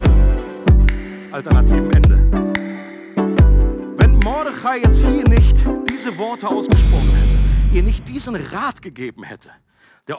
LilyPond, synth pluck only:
\new Staff \with { instrumentName = "Synth pluck" } { \time 4/4 \key g \major \tempo 4 = 144 <g d' e' fis' b'>4. <g d' e' fis' d''>2 <g d' e' fis' a'>8 | <g d' e' fis' b'>4. <g d' e' fis' d''>2 <g d' e' fis' a'>8 | <c' d' e' g' b'>4. <c' d' e' g' c''>2 <c' d' e' g' a'>8 | <c' d' e' g' b'>4. <c' d' e' g' c''>2 <c' d' e' g' b'>8 |
<a d' fis' g' b'>1~ | <a d' fis' g' b'>1 | }